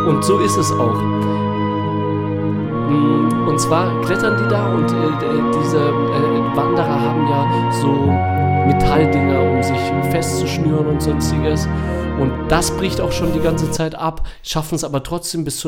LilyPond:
<<
  \new Staff \with { instrumentName = "Flute" } { \time 3/4 \key bes \dorian \tempo 4 = 67 des'''4 ces'''4. r8 | des'''4. f'''8 ees'''4 | des'''4. aes''8 bes''4 | ges''4 f''4. r8 |
ees''2 r4 | }
  \new Staff \with { instrumentName = "Violin section" } { \time 3/4 \key bes \dorian ces''2. | bes'2.~ | bes'2. | bes'2. |
g'4 c''8 bes'8 c''8 bes'8 | }
  \new Staff \with { instrumentName = "Viola section" } { \time 3/4 \key bes \dorian <ees' aes'>2. | <des' f'>2.~ | <des' f'>2. | <des' ges'>2. |
<ees' f'>2. | }
  \new Staff \with { instrumentName = "Grand piano" } { \clef bass \time 3/4 \key bes \dorian \tuplet 3/2 { <aes, ees>8 aes8 ees8 ees'8 ces''8 ees'8 ees8 aes8 ees8 } | \tuplet 3/2 { bes,8 bes8 f8 des'8 bes'8 des'8 bes8 f8 bes8 } | \tuplet 3/2 { bes,8 f8 bes8 des'8 bes'8 des'8 bes8 f8 bes8 } | \tuplet 3/2 { ges,8 des8 ges8 des'8 bes'8 des'8 des8 ges'8 des8 } |
\tuplet 3/2 { ees,8 bes,8 g8 f'8 bes'8 f'8 bes,8 g8 bes,8 } | }
  \new Staff \with { instrumentName = "Cello section" } { \clef bass \time 3/4 \key bes \dorian aes,2. | bes,2.~ | bes,2. | ges,2 f,4 |
ees,2. | }
>>